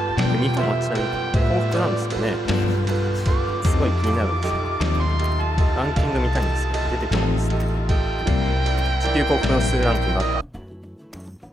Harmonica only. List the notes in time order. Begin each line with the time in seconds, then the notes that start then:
Already playing: A5
0.19 G5
0.57 G4 C5 E5
0.97 G5
1.35 G4 C5 E5
1.74 D5
3.29 D6
5.01 C6
5.41 A5
5.97 D5 F5 A5
7.90 G5
10.20 D#5